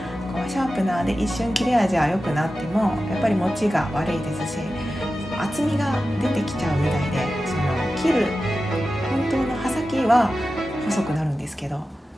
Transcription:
<<
  \new Staff \with { instrumentName = "Violin section" } { \time 3/4 \key gis \minor \tempo 4 = 193 r4 fis''4 fis''4 | r4 fis''4 fis''4 | r4 fis''4 fis''4 | r4 <dis'' gis''>4 <dis'' gis''>4 |
r4 <dis'' gis''>4 <dis'' gis''>4 | r4 <dis'' ais''>4 <dis'' ais''>4 | r4 <dis'' gis''>4 <dis'' gis''>4 | \key e \major r4 <fis'' a''>4 <fis'' a''>4 |
r4 <fis'' a''>4 <fis'' a''>4 | r4 <e'' gis''>4 <e'' gis''>4 | r4 <e'' gis''>4 <e'' gis''>4 | r4 <e'' gis''>4 <e'' gis''>4 | }
  \new Staff \with { instrumentName = "Viola section" } { \time 3/4 \key gis \minor r4 <b' dis''>4 <b' dis''>4 | r4 cis''4 cis''4 | r4 <b' dis''>4 <b' dis''>4 | r4 <b' dis''>4 <b' dis''>4 |
r4 <b' dis''>4 <b' dis''>4 | r4 <ais' dis''>4 <ais' dis''>4 | r4 <b' dis''>4 <b' dis''>4 | \key e \major r4 <b' dis''>4 <b' dis''>4 |
r4 <b' dis''>4 <b' dis''>4 | r4 <b' e''>4 <b' e''>4 | r4 <b' e''>4 <b' e''>4 | r4 <cis'' e''>4 <cis'' e''>4 | }
  \new Staff \with { instrumentName = "Violin section" } { \time 3/4 \key gis \minor b'4 gis'2 | fis'4 ais'4 cis''4 | fis'4 gis'4 fis'4 | gis'4 b'4 cis''4 |
b'4 cis''4 b'4 | dis''2. | cis''4 b'2 | \key e \major a'4 cis''4 b'4~ |
b'4 dis''2 | e''4 cis''2 | b'4 gis'2 | e'2 fis'4 | }
  \new Staff \with { instrumentName = "Harp" } { \time 3/4 \key gis \minor <b, fis b dis' fis' b' dis'' fis''>16 b16 fis16 dis'16 fis'16 b'16 dis''16 fis''16 dis''16 fis'16 b16 fis16 | ais,16 ais16 cis'16 ais16 fis'16 cis''16 fis'16 fis''16 cis''16 fis'16 cis'16 ais16 | b,16 fis16 b16 dis'16 fis'16 b'16 dis''16 fis''16 dis''16 fis'16 b16 fis16 | gis,16 dis16 b16 dis'16 gis'16 b'16 dis''16 gis''16 dis''16 gis'16 b16 dis16 |
gis,16 b16 dis16 dis'16 gis'16 b'16 dis''16 gis''16 dis''16 gis'16 b16 dis16 | g,16 g16 ais16 dis'16 ais'16 dis'16 dis''16 ais''8 ais'16 ais16 g16 | gis,16 dis16 b16 dis'16 gis'16 b'16 dis''16 gis''16 dis''16 gis'16 b16 dis16 | \key e \major fis,16 fis16 b16 dis'16 a'16 b'16 dis''16 a''16 dis''16 a'16 b16 fis16 |
fis,16 b16 fis16 dis'16 a'16 b'16 dis''16 a''16 dis''16 a'16 b16 fis16 | gis,16 gis16 b16 e'16 gis'16 b'16 e''16 gis''16 e''16 gis'16 b16 gis16 | gis,16 b16 gis16 e'16 gis'16 b'16 e''16 gis''16 e''16 gis'16 b16 gis16 | cis16 gis16 cis'16 e'16 gis'16 cis''16 e''16 gis''8 gis'16 cis'16 gis16 | }
  \new Staff \with { instrumentName = "Cello section" } { \time 3/4 \key gis \minor b4 cis'4 b4 | cis'8 b8 ais8 gis8 ais4~ | ais2~ ais8 b8 | dis'4 cis'8 b8 ais4 |
gis4 ais4 gis4 | b8 ais8 gis8 g8 ais4~ | ais2 cis'8 dis'8 | \key e \major fis'4 a'8 a'8 gis'4 |
fis'4 b'8 a'8 gis'8 a'8 | gis'8 fis'8 e'8 gis'8 fis'8 e'8 | fis'8 e'4. r8 dis'8 | fis'4 e'8 dis'8 cis'4 | }
  \new Staff \with { instrumentName = "Double bass section" } { \clef bass \time 3/4 \key gis \minor b,,4 r2 | ais,,4 r2 | b,,4 r2 | gis,,4 r2 |
gis,,4 r2 | g,,4 r2 | gis,,4 r2 | \key e \major fis,,4 r2 |
fis,,4 r2 | gis,,4 r2 | gis,,4 r2 | cis,4 r2 | }
>>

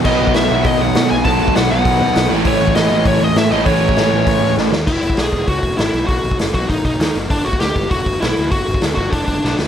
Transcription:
<<
  \new Staff \with { instrumentName = "Lead electric guitar" } { \time 4/4 \key b \mixolydian \tempo 4 = 198 dis''4 e''4 dis''8 fis''4 gis''8 | a''4 fis''8 fis''2 r8 | cis''4 dis''4 cis''8 dis''8 e''8 dis''8 | cis''2. r4 |
e'4 gis'4 fis'4 e'4 | fis'4 r8 fis'8 dis'8 dis'4 r8 | d'8 fis'8 g'4 fis'4 e'4 | fis'4 r8 fis'8 d'8 d'4 r8 | }
  \new Staff \with { instrumentName = "Distorted electric guitar" } { \clef bass \time 4/4 \key b \mixolydian <b, dis fis b dis'>4. <b, dis fis b dis'>2~ <b, dis fis b dis'>8 | <b, dis fis b dis'>4. <b, dis fis b dis'>2 <a, e a cis' e'>8~ | <a, e a cis' e'>4 <a, e a cis' e'>2~ <a, e a cis' e'>8 <a, e a cis' e'>8~ | <a, e a cis' e'>4 <a, e a cis' e'>2~ <a, e a cis' e'>8 r8 |
r1 | r1 | r1 | r1 | }
  \new Staff \with { instrumentName = "Overdriven electric guitar" } { \clef bass \time 4/4 \key b \mixolydian <b, fis b>1 | <b, fis b>2.~ <b, fis b>8 <a, e a>8~ | <a, e a>2.~ <a, e a>8 <a, e a>8~ | <a, e a>2.~ <a, e a>8 r8 |
r1 | r1 | r1 | r1 | }
  \new Staff \with { instrumentName = "Picked electric bass" } { \clef bass \time 4/4 \key b \mixolydian b,,8 b,,8 b,,8 b,,8 b,,8 b,,8 b,8 b,,8 | b,,8 b,,8 b,,8 b,,8 b,,8 b,8 b,,8 a,,8 | a,,8 a,,8 a,,8 a,,8 a,,8 a,,8 a,8 a,,8 | a,,8 a,,8 a,,8 a,,8 a,,8 a,8 a,,8 dis,8 |
e,,8 e,,8 b,,8 e,,8 cis,8 e,,8 gis,,8 b,,8 | b,,8 b,,8 fis,,8 b,,8 a,,8 b,,8 dis,8 fis,,8 | g,,8 g,,8 d,8 g,,8 e,,8 g,,8 b,,8 d,8 | g,,8 g,,8 d,8 g,,8 e,,8 g,,8 b,,8 d,8 | }
  \new DrumStaff \with { instrumentName = "Drums" } \drummode { \time 4/4 <cymc bd>8. bd16 <hho sn>4 <hho bd>4 <hho sn>4 | <hho bd>8. bd16 <hho sn>4 <hho bd>4 <hho sn>4 | <hho bd>8. bd16 <hho sn>4 <hho bd>4 <hho sn>4 | <hho bd>8. bd16 <hho sn>4 <hho bd>4 sn8 sn8 |
<cymc bd>8 hho16 bd16 <hho sn>8 <hho bd>8 <hho bd>8 <hho bd>8 <hho sn>8 hho8 | <hho bd>8 hho16 bd16 <hho sn>8 <hho bd>8 <hho bd>8 <hho bd>8 <hho sn>8 hho8 | <hho bd>8 hho16 bd16 <hho sn>8 <hho bd>8 <hho bd>8 <hho bd>8 <hho sn>8 hho8 | <hho bd>8 hho16 bd16 <hho sn>8 <hho bd>8 <hho bd>8 <hho bd>8 sn8 sn8 | }
>>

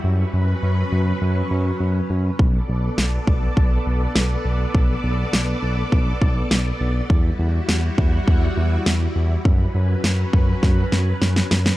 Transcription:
<<
  \new Staff \with { instrumentName = "String machine" } { \time 4/4 \key b \minor \tempo 4 = 102 <fis cis' b'>1 | <b a' d''>1~ | <b a' d''>1 | <g e' fis'>1 |
<fis cis' b'>1 | }
  \new Staff \with { instrumentName = "Analog synth bass" } { \clef bass \time 4/4 \key b \minor fis,8 fis,8 fis,8 fis,8 fis,8 fis,8 fis,8 fis,8 | b,,8 b,,8 b,,8 b,,8 b,,8 b,,8 b,,8 b,,8 | b,,8 b,,8 b,,8 b,,8 b,,8 b,,8 b,,8 b,,8 | e,8 e,8 e,8 e,8 e,8 e,8 e,8 e,8 |
fis,8 fis,8 fis,8 fis,8 fis,8 fis,8 fis,8 fis,8 | }
  \new DrumStaff \with { instrumentName = "Drums" } \drummode { \time 4/4 r4 r4 r4 r4 | bd4 sn8 bd8 bd4 sn4 | bd4 sn4 bd8 bd8 sn4 | bd4 sn8 bd8 bd4 sn4 |
bd4 sn8 bd8 <bd sn>8 sn8 sn16 sn16 sn16 sn16 | }
>>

